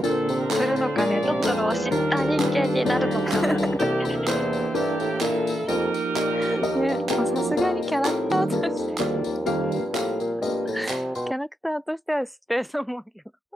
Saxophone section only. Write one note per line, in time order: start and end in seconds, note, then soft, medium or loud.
0.04 0.94 C4 medium
0.04 0.94 D4 medium
0.04 0.38 A4 medium
0.40 0.50 A#4 medium
0.49 0.94 F4 medium
0.49 0.94 A4 medium
0.49 0.97 C5 loud
0.97 1.44 F4 medium
0.97 1.44 G#4 medium
0.97 1.44 D5 loud
1.44 1.89 F4 medium
1.44 1.89 G#4 medium
1.44 1.92 C5 medium
1.91 2.37 D4 medium
1.91 2.82 G4 medium
1.91 2.35 A#4 medium
2.38 2.84 D4 medium
2.38 3.29 F4 medium
2.38 2.86 A4 loud
2.85 3.76 A#3 medium
2.85 3.76 D4 medium
2.85 3.59 G4 medium
3.79 4.70 A#3 medium
3.79 4.26 E4 medium
3.79 4.14 G4 medium
4.16 4.27 A#4 medium
4.27 4.73 E4 medium
4.27 4.73 G4 medium
4.27 4.71 C5 loud
4.74 5.64 A#3 medium
4.74 5.20 E4 medium
4.74 5.21 G4 loud
5.21 5.65 D4 medium
5.21 5.65 E4 medium
5.21 5.68 A4 medium
5.68 7.06 D#4 medium
5.68 7.06 G4 medium
5.68 7.10 A#4 medium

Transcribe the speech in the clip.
するのかね？トトロを知った人間になるのかな？ね、まあさすがにキャラクターとして、キャラクターとしては知ってると思うけど。